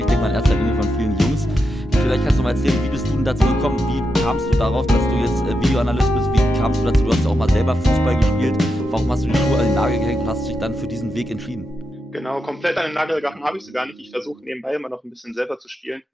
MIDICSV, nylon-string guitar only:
0, 0, Header, 1, 2, 480
1, 0, Start_track
1, 0, Tempo, 739919
1, 296, Time_signature, 4, 2, 24, 8
1, 9393, End_track
2, 0, Start_track
2, 0, Title_t, "Nylon-string guitar"
2, 0, Program_c, 0, 24
2, 0, Note_on_c, 0, 56, 51
2, 0, Note_on_c, 0, 59, 56
2, 0, Note_on_c, 0, 63, 63
2, 0, Note_on_c, 0, 70, 55
2, 284, Note_on_c, 0, 49, 78
2, 296, Note_off_c, 0, 56, 0
2, 298, Note_off_c, 0, 59, 0
2, 299, Note_on_c, 0, 56, 71
2, 302, Note_off_c, 0, 63, 0
2, 306, Note_off_c, 0, 70, 0
2, 309, Note_on_c, 0, 60, 73
2, 318, Note_on_c, 0, 65, 74
2, 1250, Note_off_c, 0, 49, 0
2, 1258, Note_off_c, 0, 56, 0
2, 1261, Note_on_c, 0, 56, 94
2, 1262, Note_off_c, 0, 60, 0
2, 1264, Note_on_c, 0, 60, 94
2, 1267, Note_off_c, 0, 65, 0
2, 1270, Note_on_c, 0, 65, 99
2, 1739, Note_off_c, 0, 56, 0
2, 1742, Note_on_c, 0, 56, 63
2, 1744, Note_off_c, 0, 60, 0
2, 1747, Note_on_c, 0, 60, 65
2, 1753, Note_off_c, 0, 65, 0
2, 1756, Note_on_c, 0, 65, 69
2, 2202, Note_off_c, 0, 56, 0
2, 2205, Note_on_c, 0, 58, 73
2, 2218, Note_off_c, 0, 60, 0
2, 2220, Note_on_c, 0, 61, 71
2, 2226, Note_off_c, 0, 65, 0
2, 2229, Note_on_c, 0, 68, 80
2, 2240, Note_on_c, 0, 72, 84
2, 3160, Note_off_c, 0, 58, 0
2, 3168, Note_on_c, 0, 58, 81
2, 3173, Note_off_c, 0, 61, 0
2, 3180, Note_on_c, 0, 61, 80
2, 3187, Note_off_c, 0, 68, 0
2, 3199, Note_off_c, 0, 72, 0
2, 3202, Note_on_c, 0, 72, 86
2, 4132, Note_off_c, 0, 58, 0
2, 4132, Note_on_c, 0, 56, 75
2, 4136, Note_on_c, 0, 60, 80
2, 4138, Note_off_c, 0, 61, 0
2, 4142, Note_on_c, 0, 63, 77
2, 4147, Note_on_c, 0, 67, 73
2, 4842, Note_off_c, 0, 67, 0
2, 4849, Note_on_c, 0, 67, 55
2, 4854, Note_off_c, 0, 63, 0
2, 4862, Note_on_c, 0, 63, 52
2, 4869, Note_off_c, 0, 56, 0
2, 4869, Note_off_c, 0, 60, 0
2, 4871, Note_on_c, 0, 60, 51
2, 5089, Note_off_c, 0, 60, 0
2, 5093, Note_off_c, 0, 67, 0
2, 5097, Note_on_c, 0, 60, 85
2, 5099, Note_off_c, 0, 63, 0
2, 5108, Note_on_c, 0, 63, 96
2, 5472, Note_off_c, 0, 72, 0
2, 6025, Note_on_c, 0, 49, 77
2, 6062, Note_off_c, 0, 63, 0
2, 6101, Note_on_c, 0, 65, 79
2, 6131, Note_on_c, 0, 68, 69
2, 7367, Note_off_c, 0, 60, 0
2, 8486, Note_off_c, 0, 49, 0
2, 8562, Note_off_c, 0, 65, 0
2, 8592, Note_off_c, 0, 68, 0
2, 9393, End_track
0, 0, End_of_file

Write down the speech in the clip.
Ich denke mal in erster Linie von vielen Jungs. Vielleicht kannst du mal erzählen, wie bist du denn dazu gekommen? Wie kamst du darauf, dass du jetzt äh, Videoanalyst bist? Wie kamst du dazu? Du hast ja auch mal selber Fußball gespielt. Warum hast du die Schuhe an den Nagel gehängt und hast dich dann für diesen Weg entschieden? Genau, komplett an den Nagel gehangen habe ich sie gar nicht. Ich versuche nebenbei immer noch ein bisschen selber zu spielen.